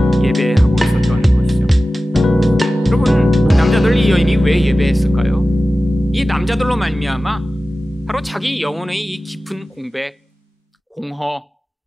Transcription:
Already playing: fingered electric bass B1, tine electric piano D#3 G#3 C#4 F#4 B4
0.13 closed hi-hat
0.35 closed hi-hat
0.57 fingered electric bass A#1, kick, closed hi-hat
0.78 cross-stick, closed hi-hat
1.03 closed hi-hat
1.24 fingered electric bass B1, kick, closed hi-hat
1.49 closed hi-hat
1.69 kick, closed hi-hat
1.95 closed hi-hat
2.14 fingered electric bass A#1, tine electric piano D#3 G#3 C#4 F#4 A#4, closed hi-hat
2.24 tine electric piano B4
2.42 closed hi-hat
2.60 cross-stick, closed hi-hat
2.86 fingered electric bass B1, closed hi-hat
3.05 fingered electric bass A#1, tine electric piano D#3 G#3 C#4 F#4 B4, closed hi-hat
3.33 closed hi-hat
3.46 tine electric piano D#3 G#3
3.50 fingered electric bass B1, tine electric piano C#4, kick, crash
3.55 tine electric piano F#4 B4

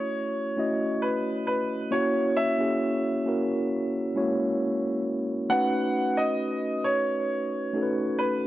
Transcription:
Already playing: tine electric piano A3 C#4 E4 F#4 C#5, grand piano C#5
0.57 tine electric piano A3 C#4 E4 F#4 D#5
1.02 grand piano B4
1.47 grand piano B4
1.91 tine electric piano A#3 C#4 E4 F#4 C#5, grand piano C#5
2.37 grand piano E5
2.58 tine electric piano A#3 C#4 E4 F#4 G#4
3.25 tine electric piano A#3 C#4 E4 F#4 A#4
4.15 tine electric piano G#3 C#4 E4 F#4 C#5
4.21 tine electric piano A#3
5.49 tine electric piano A3 C#4 D#4 F#4 B4, grand piano F#5
6.17 grand piano D#5
6.84 grand piano C#5
7.73 tine electric piano A3 C#4 D#4 F#4 A4
7.83 tine electric piano B4
8.19 grand piano B4

